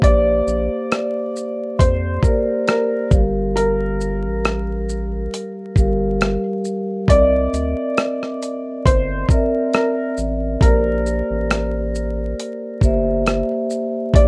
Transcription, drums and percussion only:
0.02 kick, closed hi-hat
0.48 shaker
0.92 cross-stick, closed hi-hat
1.36 shaker
1.79 kick, closed hi-hat
2.23 kick, shaker
2.68 cross-stick, closed hi-hat
3.11 kick, shaker
3.57 closed hi-hat
4.01 shaker
4.45 cross-stick, closed hi-hat
4.89 shaker
5.34 closed hi-hat
5.76 kick, shaker
6.21 cross-stick, closed hi-hat
6.65 shaker
7.08 kick, closed hi-hat
7.54 closed hi-hat, shaker
7.97 cross-stick, closed hi-hat
8.23 cross-stick
8.43 closed hi-hat, shaker
8.86 kick, closed hi-hat
9.29 kick, shaker
9.73 cross-stick, closed hi-hat
10.17 shaker
10.61 kick, closed hi-hat
11.06 shaker
11.50 cross-stick, closed hi-hat
11.95 shaker
12.40 closed hi-hat
12.81 kick, shaker
13.26 cross-stick, closed hi-hat
13.70 shaker
14.14 kick, closed hi-hat

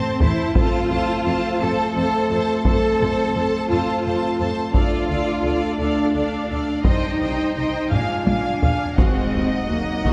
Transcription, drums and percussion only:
0.20 taiko low
0.55 taiko
2.65 taiko
4.74 taiko
6.84 taiko
7.92 taiko low-mid
8.27 taiko high
8.62 taiko low
8.98 taiko
10.05 taiko

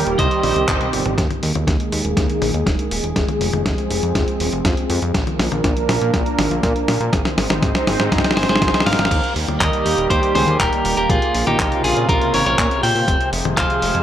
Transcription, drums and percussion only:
0.07 closed hi-hat
0.19 kick, closed hi-hat
0.31 closed hi-hat
0.43 open hi-hat, high tom
0.56 closed hi-hat
0.68 kick, clap, closed hi-hat, mid tom
0.81 closed hi-hat, mid tom
0.93 open hi-hat
1.06 closed hi-hat, mid tom
1.18 kick, snare, closed hi-hat
1.30 closed hi-hat, high tom
1.43 open hi-hat
1.55 closed hi-hat, high tom
1.67 kick, snare, closed hi-hat
1.80 closed hi-hat
1.92 open hi-hat
2.05 closed hi-hat
2.17 kick, snare, closed hi-hat
2.30 closed hi-hat
2.42 open hi-hat, high tom
2.54 closed hi-hat
2.66 kick, snare, closed hi-hat
2.79 closed hi-hat
2.91 open hi-hat
3.04 closed hi-hat
3.16 kick, snare, closed hi-hat
3.29 closed hi-hat, high tom
3.41 open hi-hat
3.53 closed hi-hat, high tom
3.66 kick, snare, closed hi-hat
3.78 closed hi-hat
3.91 open hi-hat
4.03 closed hi-hat
4.15 kick, snare, closed hi-hat
4.28 closed hi-hat
4.40 open hi-hat
4.52 closed hi-hat
4.65 kick, snare, closed hi-hat
4.77 closed hi-hat
4.90 open hi-hat
5.02 closed hi-hat
5.14 kick, snare, closed hi-hat
5.27 closed hi-hat, high tom
5.40 snare, open hi-hat
5.52 closed hi-hat, high tom
5.64 kick, snare, closed hi-hat
5.77 closed hi-hat
5.89 snare, open hi-hat
6.01 closed hi-hat
6.14 kick, snare, closed hi-hat
6.26 closed hi-hat
6.39 snare, open hi-hat, high tom
6.51 closed hi-hat
6.63 kick, snare, closed hi-hat
6.76 closed hi-hat
6.88 snare, open hi-hat
7.01 closed hi-hat
7.13 kick, snare, closed hi-hat
7.25 snare, closed hi-hat, high tom
7.38 snare, open hi-hat
7.50 snare, closed hi-hat, high tom
7.62 kick, snare, closed hi-hat
7.75 snare, closed hi-hat
7.87 snare, open hi-hat, high tom
8.00 snare, closed hi-hat
8.12 kick, snare, closed hi-hat
8.18 snare
8.24 snare, closed hi-hat
8.31 snare
8.37 snare, open hi-hat
8.43 snare
8.49 snare, closed hi-hat
8.56 snare
8.61 kick, snare, closed hi-hat
8.68 snare
8.74 snare, closed hi-hat
8.80 snare
8.87 snare, open hi-hat
8.93 snare
8.99 snare, closed hi-hat
9.05 snare
9.11 kick, closed hi-hat, crash
9.24 closed hi-hat
9.36 open hi-hat
9.48 closed hi-hat, high tom
9.61 kick, clap, closed hi-hat
9.73 closed hi-hat
9.86 open hi-hat
9.98 closed hi-hat
10.10 kick, closed hi-hat
10.23 closed hi-hat
10.35 open hi-hat, high tom
10.48 closed hi-hat
10.60 kick, clap, closed hi-hat
10.73 closed hi-hat
10.85 open hi-hat
10.97 closed hi-hat
11.10 kick, closed hi-hat
11.22 closed hi-hat
11.35 open hi-hat
11.47 closed hi-hat, high tom
11.59 kick, clap, closed hi-hat
11.72 closed hi-hat
11.84 open hi-hat
11.97 closed hi-hat
12.09 kick, closed hi-hat
12.21 closed hi-hat
12.34 open hi-hat
12.46 closed hi-hat
12.58 kick, clap, closed hi-hat
12.71 closed hi-hat
12.83 open hi-hat
12.96 open hi-hat
13.08 kick, closed hi-hat
13.21 closed hi-hat
13.33 open hi-hat
13.45 closed hi-hat, high tom
13.57 kick, clap, closed hi-hat
13.70 closed hi-hat
13.82 open hi-hat
13.95 closed hi-hat

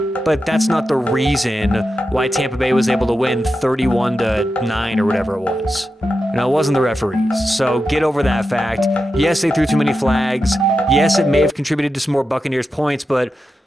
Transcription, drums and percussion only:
0.15 calabash click
0.34 calabash thump
0.42 calabash click
0.51 calabash click
0.70 calabash click
0.79 calabash click
1.07 calabash click
1.17 calabash click
1.26 calabash thump
1.35 calabash click
1.44 calabash click
1.63 calabash thump
1.71 calabash click
1.98 calabash click
2.08 calabash thump, calabash click
2.17 calabash click
2.36 calabash click
2.54 calabash thump
2.63 calabash click
2.73 calabash click
2.90 calabash click
3.00 calabash thump, calabash click
3.27 calabash click
3.35 calabash click
3.45 calabash thump
3.54 calabash click
3.63 calabash click
3.83 calabash thump
3.91 calabash click
4.19 calabash click
4.28 calabash thump, calabash click
4.38 calabash click
4.56 calabash click
4.74 calabash thump
4.83 calabash click
4.93 calabash click
5.10 calabash click
5.19 calabash thump, calabash click
5.47 calabash click
5.57 calabash click
5.65 calabash thump
5.75 calabash click
5.84 calabash click
6.01 calabash thump
6.11 calabash click
6.19 calabash click
6.30 calabash click
6.38 calabash click
6.66 calabash click
6.75 calabash click
6.93 calabash thump
7.03 calabash click
7.12 calabash click
7.30 calabash click
7.39 calabash thump
7.50 calabash click
7.59 calabash click
7.67 calabash click
7.78 calabash click
7.87 calabash thump, calabash click
7.95 calabash click
8.05 calabash click
8.23 calabash thump
8.32 calabash click
8.58 calabash click
8.68 calabash thump
8.96 calabash click
9.14 calabash thump
9.23 calabash click
9.51 calabash click
9.60 calabash thump
9.88 calabash click
10.07 calabash thump, calabash click
10.15 calabash click
10.24 calabash click
10.43 calabash thump
10.52 calabash click
10.79 calabash click
10.87 calabash thump
11.15 calabash click
11.33 calabash thump
11.42 calabash click

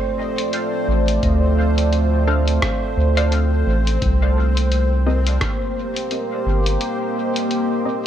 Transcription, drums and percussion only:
0.38 closed hi-hat
0.53 closed hi-hat
1.08 closed hi-hat
1.23 kick, closed hi-hat
1.78 closed hi-hat
1.93 closed hi-hat
2.48 closed hi-hat
2.62 kick, cross-stick, closed hi-hat
3.17 closed hi-hat
3.32 closed hi-hat
3.87 closed hi-hat
4.02 kick, closed hi-hat
4.57 closed hi-hat
4.72 closed hi-hat
5.27 closed hi-hat
5.41 kick, cross-stick, closed hi-hat
5.96 closed hi-hat
6.11 closed hi-hat
6.66 closed hi-hat
6.81 closed hi-hat
7.36 closed hi-hat
7.51 closed hi-hat

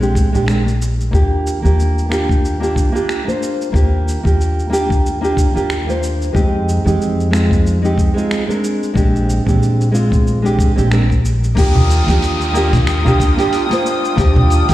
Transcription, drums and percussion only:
0.02 shaker
0.15 kick, high conga, shaker
0.35 shaker
0.48 finger snap, shaker
0.66 high conga, shaker
0.82 shaker
1.00 shaker
1.13 kick, high conga, shaker
1.47 shaker
1.64 high conga, low conga, shaker
1.80 shaker
1.98 shaker
2.12 finger snap, shaker
2.29 kick, high conga, shaker
2.45 shaker
2.63 shaker
2.76 kick, high conga, shaker
2.96 shaker
3.09 finger snap, shaker
3.28 high conga, shaker
3.43 shaker
3.61 shaker
3.74 kick, high conga, shaker
4.08 shaker
4.24 kick, high conga, low conga, shaker
4.41 shaker
4.59 shaker
4.73 shaker
4.89 kick, high conga, shaker
5.06 shaker
5.24 shaker
5.37 kick, high conga, shaker
5.57 shaker
5.70 finger snap, shaker
5.89 high conga, shaker
6.03 shaker
6.22 shaker
6.35 kick, high conga, shaker
6.69 shaker
6.86 high conga, low conga, shaker
7.01 shaker
7.20 shaker
7.33 finger snap, shaker
7.51 kick, high conga, shaker
7.67 shaker
7.85 shaker
7.98 kick, high conga, shaker
8.18 shaker
8.31 finger snap, shaker
8.49 high conga, shaker
8.64 shaker
8.83 shaker
8.96 kick, high conga, shaker
9.16 shaker
9.30 shaker
9.47 kick, high conga, low conga, shaker
9.63 shaker
9.81 shaker
9.95 shaker
10.12 kick, high conga, shaker
10.27 shaker
10.46 shaker
10.59 kick, high conga, shaker
10.78 shaker
10.92 finger snap, shaker
11.10 kick, high conga, shaker
11.25 shaker
11.44 shaker
11.56 kick, open hi-hat, high conga, shaker
11.75 low conga
11.90 open hi-hat, shaker
12.08 kick, open hi-hat, high conga, low conga, shaker
12.22 open hi-hat, shaker
12.41 shaker
12.55 shaker
12.73 kick, open hi-hat, high conga, low conga, shaker
12.87 finger snap, open hi-hat, shaker
13.06 low conga, shaker
13.20 kick, open hi-hat, high conga, shaker
13.39 open hi-hat, shaker
13.53 open hi-hat, shaker
13.71 open hi-hat, high conga, shaker
13.86 shaker
14.05 shaker
14.18 kick, open hi-hat, high conga, shaker
14.36 low conga
14.50 open hi-hat, shaker
14.69 open hi-hat, high conga, low conga, shaker

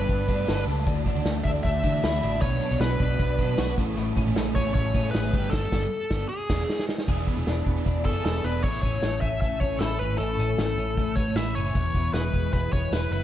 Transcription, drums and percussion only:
0.09 kick, closed hi-hat
0.29 kick, closed hi-hat
0.48 snare, closed hi-hat
0.68 open hi-hat
0.87 kick, closed hi-hat
1.06 kick, closed hi-hat
1.26 snare, closed hi-hat
1.45 kick, closed hi-hat
1.65 kick, closed hi-hat
1.84 kick, closed hi-hat
2.04 snare, closed hi-hat
2.23 closed hi-hat
2.42 kick, closed hi-hat
2.62 closed hi-hat
2.81 snare, closed hi-hat
3.00 kick, closed hi-hat
3.20 kick, closed hi-hat
3.39 kick, closed hi-hat
3.58 snare, closed hi-hat
3.78 kick, closed hi-hat
3.97 closed hi-hat
4.17 kick, closed hi-hat
4.36 snare, closed hi-hat
4.56 kick, closed hi-hat
4.75 kick, closed hi-hat
4.95 kick, closed hi-hat
5.15 snare, closed hi-hat
5.34 kick, closed hi-hat
5.53 kick, snare, crash
5.72 kick, snare
6.11 kick, snare
6.50 kick, snare, crash
6.70 snare
6.79 snare
6.89 snare
6.98 snare
7.08 kick, crash
7.27 kick, closed hi-hat
7.47 snare, closed hi-hat
7.66 kick, closed hi-hat
7.86 kick, closed hi-hat
8.05 kick, closed hi-hat
8.25 snare, closed hi-hat
8.45 open hi-hat
8.64 kick, crash
8.83 kick, closed hi-hat
9.03 snare, closed hi-hat
9.22 kick, closed hi-hat
9.42 kick, closed hi-hat
9.61 kick, closed hi-hat
9.81 snare, closed hi-hat
10.00 closed hi-hat
10.20 closed hi-hat
10.40 closed hi-hat
10.58 snare, closed hi-hat
10.78 closed hi-hat
10.97 kick, closed hi-hat
11.17 kick, closed hi-hat
11.36 snare, closed hi-hat
11.56 closed hi-hat
11.75 kick, closed hi-hat
11.95 kick, closed hi-hat
12.14 snare, closed hi-hat
12.34 kick, closed hi-hat
12.53 kick, closed hi-hat
12.73 kick, closed hi-hat
12.93 snare, closed hi-hat
13.12 closed hi-hat

